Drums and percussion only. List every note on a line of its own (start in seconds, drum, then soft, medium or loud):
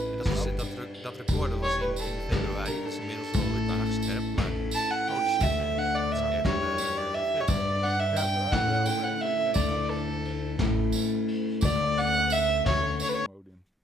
0.26 kick medium
0.26 snare medium
0.26 ride medium
0.59 ride medium
0.59 tambourine medium
0.94 ride soft
1.28 kick medium
1.28 ride medium
1.28 tambourine medium
1.64 ride medium
1.96 ride medium
1.96 tambourine medium
2.32 kick medium
2.32 snare medium
2.32 ride medium
2.66 ride medium
2.66 tambourine medium
3.01 ride soft
3.34 kick medium
3.34 ride medium
3.34 tambourine medium
3.68 ride medium
3.68 tambourine soft
3.86 tambourine soft
4.02 ride soft
4.02 tambourine medium
4.20 tambourine soft
4.38 kick medium
4.38 snare medium
4.38 ride medium
4.71 ride medium
4.71 tambourine medium
5.07 ride soft
5.40 kick medium
5.40 ride medium
5.40 tambourine medium
5.76 ride soft
6.10 ride soft
6.45 kick medium
6.45 snare medium
6.45 ride medium
6.78 ride medium
6.78 tambourine loud
7.14 ride soft
7.48 kick medium
7.48 ride medium
7.48 tambourine loud
7.83 ride medium
8.16 ride medium
8.16 tambourine loud
8.52 kick medium
8.52 snare medium
8.52 ride medium
8.86 ride medium
8.86 tambourine loud
9.22 ride medium
9.54 kick medium
9.54 ride medium
9.54 tambourine loud
9.91 ride medium
10.25 ride soft
10.59 kick medium
10.59 snare loud
10.59 ride medium
10.92 ride medium
10.92 tambourine loud
11.28 ride soft
11.61 kick medium
11.61 ride medium
11.61 tambourine medium
11.97 ride medium
12.30 ride soft
12.30 tambourine loud
12.66 kick medium
12.66 snare loud
12.66 ride medium
13.00 ride medium
13.00 tambourine medium